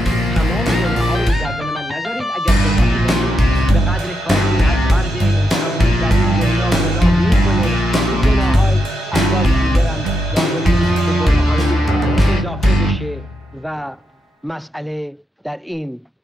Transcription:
<<
  \new Staff \with { instrumentName = "Lead electric guitar" } { \time 4/4 \key g \minor \tempo 4 = 99 r4 bes''16 f''16 d''16 g''16 bes''16 f''16 d''16 g''16 bes''16 f''16 d''8 | r1 | r1 | r1 |
r1 | r1 | }
  \new Staff \with { instrumentName = "Overdriven electric guitar" } { \clef bass \time 4/4 \key g \minor <bes, f bes>8 <bes, f bes>8 <bes, f bes>8 <bes, f bes>8 r2 | g,8 bes,4 c8 g,8 r8 g,8 c8 | r8 g,8 r8 bes,8 g,8 bes,8 g,8 f8 | g,8 bes,4 c8 g,8 r8 g,8 c8 |
r8 g,8 r8 f4 d4. | <g, d g>16 r8 <g, d g>8 r2 r8. | }
  \new Staff \with { instrumentName = "Fingered electric bass" } { \clef bass \time 4/4 \key g \minor bes,,8 bes,,8 bes,,8 bes,,8 r2 | g,,8 bes,,4 c,8 g,,8 r8 g,,8 c,8 | r8 g,,8 r8 bes,,8 g,,8 bes,,8 g,,8 f,8 | g,,8 bes,,4 c,8 g,,8 r8 g,,8 c,8 |
r8 g,,8 r8 f,4 d,4. | g,,16 r8 g,,8 r2 r8. | }
  \new DrumStaff \with { instrumentName = "Drums" } \drummode { \time 4/4 <hho bd>8 <hho bd>8 <hho sn>8 hho8 <cymc bd>4 r4 | <cymc bd>8 <cymc bd>8 <cymc sn>8 <cymc bd>16 sn16 <cymc bd>8 cymc8 <cymc sn>8 <cymc bd>8 | <cymc bd>8 cymc8 <cymc sn>8 <cymc bd>8 <cymc bd>8 cymc8 <cymc sn>8 <cymc bd>8 | <cymc bd>8 cymc8 <cymc sn>8 <cymc bd>16 sn16 <cymc bd>8 cymc8 <cymc sn>8 <cymc bd>8 |
<cymc bd>8 cymc8 <cymc sn>8 <cymc bd>16 sn16 cymc8 <cymc bd>8 sn8 toml16 tomfh16 | <bd sn>8. <cymc bd>16 r4 r4 r4 | }
>>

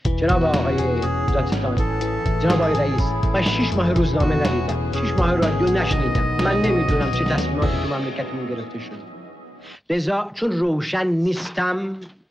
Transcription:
<<
  \new Staff \with { instrumentName = "Melodica" } { \time 4/4 \key e \major \tempo 4 = 123 r8 fis'4. gis'4 r8 a'8~ | a'4 gis'4 e'4. r8 | r8 fis'4 r8 gis'4 gis'4 | dis''2. r8 e''8 |
r1 | }
  \new Staff \with { instrumentName = "Clean electric guitar" } { \time 4/4 \key e \major e8 b8 cis'8 gis'8 cis'8 b8 cis'8 e8 | e8 a8 b16 cis'16 gis'8 cis'8 a8 b16 cis'16 a8 | e8 b8 cis'8 gis'8 cis'8 b8 cis'8 b8 | dis8 b8 cis'8 fis'8 b16 cis'16 b8 cis'8 <e b cis' gis'>8 |
r1 | }
  \new Staff \with { instrumentName = "Picked electric bass" } { \clef bass \time 4/4 \key e \major e,,8 e,,8 e,,8 e,,8 e,,8 e,,8 gis,,8 a,,8~ | a,,8 a,,8 a,,8 a,,8 a,,8 a,,8 a,,8 fis,,8 | e,,8 e,,8 e,,8 e,,8 e,,8 e,,8 gis,,8 a,,8 | b,,8 b,,8 b,,8 b,,8 b,,8 b,,8 dis,8 e,,8 |
r1 | }
  \new DrumStaff \with { instrumentName = "Drums" } \drummode { \time 4/4 <hh bd>8 <hh bd>8 <hh sn>8 hh8 hh8 <hh bd>8 <hh sn>8 <hh bd>8 | hh8 <hh bd>8 <hh sn>8 hh8 <hh bd>8 <hh bd>8 <hh sn>8 hh8 | <hh bd>8 <hh bd>8 <hh sn>8 hh8 hh8 <hh bd>8 <hh sn>8 hh8 | <hh bd>8 <hh bd>8 <hh sn>8 hh8 <hh bd sn>16 sn16 hh16 sn16 <hh sn>8 <cymc bd>8 |
r4 r4 r4 r4 | }
>>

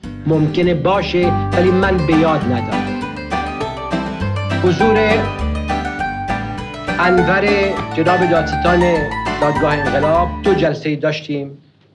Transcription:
<<
  \new Staff \with { instrumentName = "Mandolin" } { \time 4/4 \key g \major \tempo 4 = 202 r1 | r4. c''8 b'8 c''8 a'8 fis'8 | g'8 a'8 b'8 c''8 b'8 c''8 d''8 ees''8 | e''8 d''8 c''8 b'8 c''8 d''8 e''8 fis''8 |
g''8 fis''8 e''8 ees''8 d''8 ees''8 e''8 fis''8 | g''4 r4 b'8 e''8 g''8 f''8 | fis''4. e''8 d''8 fis''8 a''8 g''8 | fis''8 g''8 a''8 bes''8 a''8 b''8 c'''8 bes''8 |
b''8 a''8 fis''8 b''2~ b''16 r16 | }
  \new Staff \with { instrumentName = "Mandolin" } { \time 4/4 \key g \major r1 | r4 <b g' d'' g''>8 r4. <b g' d'' g''>8 r8 | r4 <b g' d'' g''>8 r4. <b g' d'' g''>8 r8 | r4 <c' e' c'' g''>8 r4. <c' e' c'' g''>8 r8 |
r4 <b g' d'' g''>8 r4. <b g' d'' g''>8 r8 | r4 <b g' d'' g''>8 r4. <b g' d'' g''>8 r8 | r4 <a fis' d'' fis''>8 r4. <a fis' d'' fis''>8 r8 | r4 <a fis' d'' fis''>8 r4. <a fis' d'' fis''>8 r8 |
r4 <b g' d'' g''>8 r4. <b g' d'' g''>8 r8 | }
  \new Staff \with { instrumentName = "Resonator guitar played with a steel bar" } { \time 4/4 \key g \major r1 | g'1~ | g'1 | a'1 |
b'1~ | b'1 | a'1~ | a'1 |
g'2.~ g'8 r8 | }
  \new Staff \with { instrumentName = "Five-string banjo" } { \time 4/4 \key g \major r1 | r4 <g b d'>8 r4. <g b d'>8 r8 | r4 <g b d'>8 r4. <g b d'>8 r8 | r4 <g c' e'>8 r4. <g c' e'>8 r8 |
r4 <g b d'>8 r4. <g b d'>8 r8 | r4 <g b d'>8 r4. <g b d'>8 r8 | r4 <a d'>8 r4. <a d'>8 r8 | r4 <a d'>8 r4. <a d'>8 r8 |
r4 <g b d'>8 r4. <g b d'>8 r8 | }
  \new Staff \with { instrumentName = "Steel-string acoustic guitar" } { \time 4/4 \key g \major << { r4 <d g b g'>8 <b g'>8 r4 <d g b g'>4 | r4 <d g b g'>8 <b g'>8 r4 <d g b g'>4 | r4 <d g b g'>8 <b g'>8 r4 <d g b g'>4 | r4 <e g c' e'>8 <c' e'>8 r4 <e g c' e'>4 |
r4 <d g b g'>4 r4 <d g b g'>4 | r4 <d g b g'>4 r4 <d g b g'>8 <b g'>8 | r4 <d a d' fis'>4 r4 <d a d' fis'>4 | r4 <d a d' fis'>4 r4 <d a d' fis'>8 <d' fis'>8 |
r4 <d g b g'>8 <b g'>8 r4 <d g b g'>4 | } \\ { g,2 d2 | g,2 d2 | g,2 d2 | c2 g,2 |
g,2 d2 | g,2 d2 | d2 a,2 | d2 a,2 |
g,2 d2 | } >> }
  \new Staff \with { instrumentName = "Upright bass" } { \clef bass \time 4/4 \key g \major g,,2 d,2 | g,,2 d,2 | g,,2 d,2 | c,2 g,2 |
g,,2 d,2 | g,,4 a,,4 b,,4 c,4 | d,2 a,,2 | d,2 a,,2 |
g,,2 d,2 | }
>>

